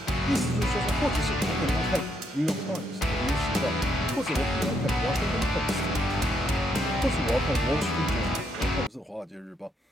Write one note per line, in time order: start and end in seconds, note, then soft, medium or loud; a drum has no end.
0.08 0.34 F#1 loud
0.08 0.34 F#2 medium
0.08 0.35 C#3 loud
0.08 0.35 F#3 loud
0.08 kick loud
0.08 ride medium
0.35 0.60 E1 medium
0.35 0.57 E2 medium
0.35 0.57 B2 medium
0.35 snare loud
0.35 ride loud
0.49 snare soft
0.61 0.87 B1 medium
0.61 0.87 B2 medium
0.61 0.88 F#3 medium
0.61 0.89 B3 medium
0.61 kick medium
0.61 ride medium
0.88 1.14 E1 medium
0.88 1.14 E2 medium
0.88 1.14 B2 medium
0.88 1.15 E3 medium
0.88 kick medium
0.88 ride medium
1.15 1.40 D2 medium
1.15 1.41 D3 medium
1.15 1.41 A3 medium
1.15 1.42 D4 loud
1.15 kick loud
1.15 ride medium
1.41 1.67 E1 medium
1.41 1.68 E2 medium
1.41 1.66 B2 medium
1.41 1.68 E3 loud
1.41 snare loud
1.41 ride medium
1.68 1.94 B1 medium
1.68 1.94 B2 medium
1.68 1.95 F#3 medium
1.68 1.95 B3 loud
1.68 kick loud
1.68 ride medium
1.83 snare soft
1.95 ride medium
2.22 ride medium
2.48 snare loud
2.48 ride medium
2.75 ride medium
3.01 3.27 E1 medium
3.01 3.28 E2 medium
3.01 3.28 B2 medium
3.01 3.28 E3 medium
3.01 kick loud
3.01 ride medium
3.28 3.54 D2 medium
3.28 3.54 D3 medium
3.28 3.55 A3 medium
3.28 3.55 D4 medium
3.28 kick loud
3.28 ride medium
3.55 3.81 E2 medium
3.55 3.81 E3 medium
3.55 3.81 B3 medium
3.55 3.82 E4 loud
3.55 snare loud
3.55 ride medium
3.81 4.07 E1 medium
3.81 4.07 E2 medium
3.81 4.08 B2 medium
3.81 4.08 E3 loud
3.81 kick medium
3.81 ride medium
4.08 muted distorted electric guitar stroke soft
4.08 muted picked electric bass stroke soft
4.08 ride medium
4.34 4.60 F#1 medium
4.34 4.61 F#2 medium
4.34 4.61 C#3 medium
4.34 4.61 F#3 loud
4.34 kick loud
4.34 ride medium
4.62 4.87 E1 medium
4.62 4.83 E2 medium
4.62 4.84 B2 medium
4.62 snare loud
4.62 ride loud
4.88 5.14 B1 medium
4.88 5.14 B2 medium
4.88 5.15 F#3 medium
4.88 5.15 B3 loud
4.88 kick medium
4.88 ride medium
5.14 5.41 E1 medium
5.14 5.41 E2 medium
5.14 5.41 B2 medium
5.14 5.42 E3 medium
5.14 kick loud
5.14 ride medium
5.42 5.67 D2 medium
5.42 5.68 D3 medium
5.42 5.68 A3 medium
5.42 5.68 D4 loud
5.42 kick loud
5.42 ride medium
5.68 5.94 E1 medium
5.68 5.94 E2 medium
5.68 5.94 B2 loud
5.68 5.95 E3 loud
5.68 snare loud
5.68 ride medium
5.94 6.20 G1 medium
5.94 6.21 G2 medium
5.94 6.21 D3 loud
5.94 6.21 G3 medium
5.94 kick medium
5.94 ride medium
6.09 snare soft
6.21 6.47 E1 loud
6.21 6.47 E2 medium
6.21 6.47 B2 medium
6.21 6.48 E3 loud
6.21 kick loud
6.21 ride medium
6.47 6.74 F#1 loud
6.47 6.74 F#2 medium
6.47 6.73 C#3 loud
6.47 6.74 F#3 loud
6.47 kick loud
6.47 ride medium
6.74 7.00 C2 medium
6.74 7.00 C3 medium
6.74 7.01 G3 medium
6.74 7.01 C4 loud
6.74 snare loud
6.74 ride medium
6.89 snare soft
7.01 7.27 E1 medium
7.01 7.27 E2 medium
7.01 7.28 B2 medium
7.01 7.28 E3 medium
7.01 kick medium
7.01 ride medium
7.28 7.53 E1 medium
7.28 7.54 E2 medium
7.28 7.54 B2 medium
7.28 7.54 E3 loud
7.28 kick medium
7.28 ride medium
7.54 7.80 D2 medium
7.54 7.80 D3 medium
7.54 7.81 A3 medium
7.54 7.81 D4 loud
7.54 kick loud
7.54 ride medium
7.81 8.06 E2 medium
7.81 8.07 E3 medium
7.81 8.08 B3 loud
7.81 8.08 E4 loud
7.81 snare loud
7.81 ride medium
8.07 8.33 E1 medium
8.07 8.33 E2 medium
8.07 8.34 B2 loud
8.07 8.34 E3 loud
8.07 kick loud
8.07 ride medium
8.23 snare soft
8.35 muted distorted electric guitar stroke medium
8.35 muted picked electric bass stroke soft
8.35 ride medium
8.61 8.87 F#1 medium
8.61 8.87 F#2 medium
8.61 8.87 C#3 loud
8.61 8.87 F#3 loud
8.61 kick medium
8.61 ride medium